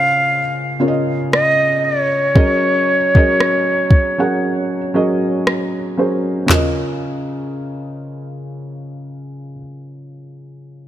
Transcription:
0.00 0.80 C#3 medium
0.00 0.80 C#4 medium
0.00 0.80 F4 medium
0.00 0.81 A#4 medium
0.00 0.88 D#5 loud
0.00 0.80 F5 loud
0.80 2.00 C#3 medium
0.80 2.01 C#4 medium
0.80 2.01 F4 medium
0.80 2.01 A#4 medium
0.80 0.88 C#5 medium
0.88 2.05 D#5 medium
1.33 1.86 D#5 loud
1.33 cross-stick loud
1.85 5.46 C#5 loud
2.35 2.95 F#3 medium
2.35 2.96 C#4 medium
2.35 2.96 G#4 medium
2.35 2.96 A#4 medium
2.35 2.96 D#5 loud
2.35 kick loud
3.15 3.92 F#3 medium
3.15 3.93 C#4 medium
3.15 3.93 G#4 medium
3.15 3.93 A#4 medium
3.15 3.93 D#5 medium
3.15 kick medium
3.40 cross-stick loud
3.91 kick medium
4.18 4.77 F#3 medium
4.18 4.78 C#4 medium
4.18 4.78 G#4 medium
4.18 4.78 A#4 medium
4.18 4.78 F#5 medium
4.94 5.75 F#3 medium
4.94 5.76 C#4 medium
4.94 5.76 G#4 medium
4.94 5.76 A#4 medium
4.94 5.76 D#5 medium
5.47 cross-stick loud
5.97 6.38 F#3 medium
5.97 6.38 C#4 medium
5.97 6.39 G#4 medium
5.97 6.39 A#4 medium
5.97 6.39 C5 medium
6.46 9.52 C#3 medium
6.46 9.54 C#4 medium
6.46 9.56 F4 medium
6.46 clap medium
6.46 floor tom medium
6.51 9.58 A#4 medium
6.51 9.59 D#5 medium
6.51 snare medium

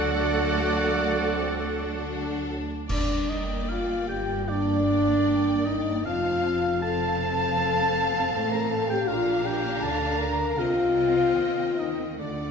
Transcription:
0.00 2.63 D2 medium
0.00 2.63 F#3 medium
0.00 2.50 A3 medium
0.00 2.67 A3 medium
0.00 0.25 D4 medium
0.00 2.54 D4 medium
0.00 0.25 F#4 medium
0.00 2.41 F#4 loud
0.00 2.42 A4 medium
0.00 2.45 A4 medium
0.00 2.54 D5 loud
0.00 2.41 F#5 loud
0.35 0.75 A3 medium
0.78 1.20 A#3 medium
1.19 1.61 C4 medium
1.62 2.88 D4 medium
2.88 6.01 G1 medium
2.88 6.01 G2 medium
2.88 4.45 A#3 medium
2.88 3.26 D4 medium
2.88 4.44 D5 medium
2.88 3.31 D5 medium
2.88 4.44 G5 medium
2.88 concert bass drum medium
2.88 crash medium
3.29 3.69 D#4 medium
3.29 3.71 D#5 medium
3.29 3.70 D#5 medium
3.69 4.09 F4 medium
3.69 4.08 F5 medium
3.69 4.09 F5 medium
4.07 4.47 G4 medium
4.07 4.50 G5 medium
4.48 6.02 A#3 medium
4.48 5.66 D4 loud
4.48 6.02 D5 medium
4.48 5.67 D5 medium
4.48 6.02 G5 medium
5.65 6.05 D#4 medium
5.65 6.05 D#5 medium
5.65 6.07 D#5 medium
6.04 8.29 F1 medium
6.04 8.29 F2 medium
6.04 6.80 C4 medium
6.04 6.81 F4 medium
6.04 6.82 F5 medium
6.04 6.80 F5 loud
6.04 6.81 F5 medium
6.04 6.80 A5 medium
6.81 9.03 C4 medium
6.81 8.51 A4 medium
6.81 9.04 F5 medium
6.81 9.04 A5 medium
6.81 8.53 A5 loud
6.81 8.29 A5 loud
8.33 9.07 A1 medium
8.33 9.07 A2 medium
8.51 8.70 A#4 medium
8.51 8.72 A#5 medium
8.69 8.88 A4 medium
8.69 8.89 A5 medium
8.87 9.07 G4 loud
8.87 9.06 G5 medium
8.87 9.10 G5 medium
9.06 9.80 A#1 medium
9.06 9.80 A#2 medium
9.06 10.55 D4 medium
9.06 9.44 F4 loud
9.06 9.42 F5 medium
9.06 10.55 F5 medium
9.06 9.48 F5 medium
9.06 10.58 A#5 medium
9.43 9.80 G4 medium
9.43 9.83 G5 medium
9.43 9.85 G5 medium
9.81 10.58 D2 medium
9.81 10.58 D3 medium
9.81 10.19 A4 medium
9.81 10.20 A5 medium
9.81 10.22 A5 medium
10.18 10.57 A#4 medium
10.18 10.58 A#5 medium
10.18 10.60 A#5 medium
10.57 11.36 C2 medium
10.57 11.35 C3 medium
10.57 12.17 C4 medium
10.57 11.77 F4 loud
10.57 12.19 D#5 medium
10.57 11.79 F5 medium
10.57 11.81 F5 medium
10.57 12.19 G5 medium
11.37 12.20 D#2 medium
11.37 12.19 D#3 medium
11.77 12.06 D#4 medium
11.77 12.18 D#5 medium
11.77 12.08 D#5 medium
12.18 12.51 D2 medium
12.18 12.51 D3 medium
12.18 12.51 A3 medium
12.18 12.51 D4 medium
12.18 12.51 D5 medium
12.18 12.51 F#5 medium

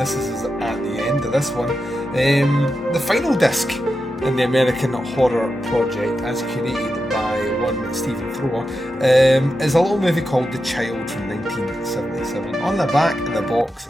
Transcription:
0.00 0.93 G4 medium
0.07 0.58 F3 soft
0.07 0.59 A#3 soft
0.07 0.59 D4 soft
0.58 1.31 G2 medium
0.58 1.32 F3 medium
0.58 1.33 A#3 medium
0.58 1.32 D4 medium
0.98 1.72 D5 medium
1.32 1.66 G2 medium
1.32 1.67 F3 medium
1.32 1.68 A#3 medium
1.32 1.68 D4 medium
1.67 2.24 G2 medium
1.67 2.25 F3 medium
1.67 2.24 A#3 medium
1.67 2.23 D4 medium
1.67 2.37 A#4 medium
2.24 2.40 F3 soft
2.24 2.41 A#3 soft
2.24 2.41 D4 soft
2.41 2.97 G2 medium
2.41 2.97 F3 medium
2.41 2.97 A#3 medium
2.41 2.96 C4 medium
2.41 3.16 C5 medium
2.97 3.48 F3 soft
2.97 3.49 A#3 soft
2.97 3.49 C4 medium
3.14 3.88 A#4 medium
3.48 4.19 G2 medium
3.48 4.21 F3 medium
3.48 4.21 A#3 medium
3.48 4.21 C4 medium
3.86 4.19 A4 medium
4.20 4.56 G2 medium
4.20 4.57 F3 medium
4.20 4.57 A#3 medium
4.20 4.58 C4 medium
4.20 4.90 G4 medium
4.57 5.14 G2 medium
4.57 5.13 F3 medium
4.57 5.13 A#3 medium
4.57 5.11 C4 medium
5.13 5.28 F3 soft
5.13 5.29 A#3 soft
5.13 5.30 C4 medium
5.29 5.86 G2 medium
5.29 5.86 F3 medium
5.29 5.85 A#3 loud
5.29 5.85 D4 medium
5.66 6.78 A#4 medium
5.86 6.38 F3 soft
5.86 6.39 A#3 soft
5.86 6.39 D4 soft
6.39 7.10 G2 medium
6.39 7.12 F3 medium
6.39 7.12 A#3 medium
6.39 7.12 D4 medium
6.75 7.12 D5 loud
7.10 7.47 G2 medium
7.10 7.47 F3 medium
7.10 7.48 A#3 medium
7.10 7.49 D4 medium
7.10 7.79 C5 loud
7.48 8.04 G2 medium
7.48 8.04 F3 medium
7.48 8.04 A#3 medium
7.48 8.03 D4 medium
7.83 9.97 A#4 medium
8.04 8.19 F3 soft
8.04 8.19 A#3 soft
8.04 8.20 D4 soft
8.19 8.76 G2 medium
8.19 8.76 F3 medium
8.19 8.76 A#3 medium
8.19 8.74 C4 medium
8.76 9.27 F3 soft
8.76 9.28 A#3 medium
8.76 9.28 C4 medium
9.28 9.99 G2 medium
9.28 10.01 F3 medium
9.28 10.02 A#3 medium
9.28 10.01 C4 medium
10.00 10.36 G2 medium
10.00 10.37 F3 medium
10.00 10.37 A#3 medium
10.00 10.38 C4 medium
10.37 10.93 G2 medium
10.37 10.94 F3 medium
10.37 10.93 A#3 medium
10.37 10.92 C4 medium
10.93 11.08 F3 soft
10.93 11.09 A#3 medium
10.93 11.09 C4 medium
11.09 11.65 G2 medium
11.09 11.66 F3 medium
11.09 11.65 A#3 medium
11.09 11.63 D4 medium
11.45 12.50 A#4 medium
11.65 12.17 F3 soft
11.65 12.18 A#3 soft
11.65 12.18 D4 medium
12.18 12.90 G2 medium
12.18 12.91 F3 medium
12.18 12.91 A#3 medium
12.18 12.91 D4 medium
12.53 12.87 D5 medium
12.89 13.25 G2 medium
12.89 13.26 F3 medium
12.89 13.26 A#3 medium
12.89 13.61 D5 loud
12.93 13.27 D4 medium
13.26 13.61 G2 medium
13.26 13.61 F3 medium
13.26 13.61 A#3 medium
13.26 13.61 D4 medium

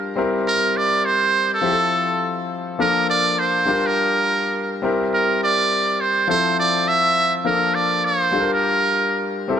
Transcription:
0.00 0.14 G3 medium
0.00 0.14 D4 medium
0.00 0.14 F4 medium
0.00 0.15 A#4 medium
0.16 1.59 G3 medium
0.16 1.59 C4 medium
0.16 1.60 E4 medium
0.16 1.60 A#4 medium
0.48 0.78 A#4 loud
0.77 1.07 D5 loud
1.05 1.53 C5 loud
1.54 2.36 A4 medium
1.62 2.76 F3 medium
1.62 2.76 C4 medium
1.62 2.77 E4 medium
1.62 1.71 G4 medium
1.70 2.78 A4 medium
2.79 3.66 F3 medium
2.79 3.66 A#3 medium
2.79 3.65 D4 medium
2.79 3.67 A4 medium
2.79 3.07 A#4 loud
3.10 3.40 D5 loud
3.39 3.88 C5 medium
3.65 4.80 G3 medium
3.65 4.80 D4 medium
3.65 4.81 F4 medium
3.65 4.81 A#4 medium
3.86 4.73 A#4 medium
4.82 6.25 G3 medium
4.82 6.25 C4 medium
4.82 6.26 E4 medium
4.82 6.26 A#4 medium
5.14 5.40 A#4 medium
5.43 6.02 D5 loud
6.01 6.29 C5 medium
6.28 7.42 F3 medium
6.28 7.42 C4 medium
6.28 7.43 E4 medium
6.28 7.43 A4 medium
6.28 6.56 C5 loud
6.59 6.89 D5 loud
6.88 7.35 E5 loud
7.44 8.32 F3 medium
7.44 8.32 A#3 medium
7.44 8.31 D4 medium
7.44 8.32 A4 medium
7.44 7.76 A#4 medium
7.74 8.06 D5 loud
8.05 8.22 C#5 loud
8.22 8.52 C5 loud
8.31 9.46 G3 medium
8.31 9.46 D4 medium
8.31 9.47 F4 medium
8.31 8.41 A4 medium
8.40 9.50 A#4 medium
8.53 9.35 A#4 medium
9.48 9.59 G3 medium
9.48 9.59 C4 medium
9.48 9.59 E4 medium
9.48 9.58 A4 medium

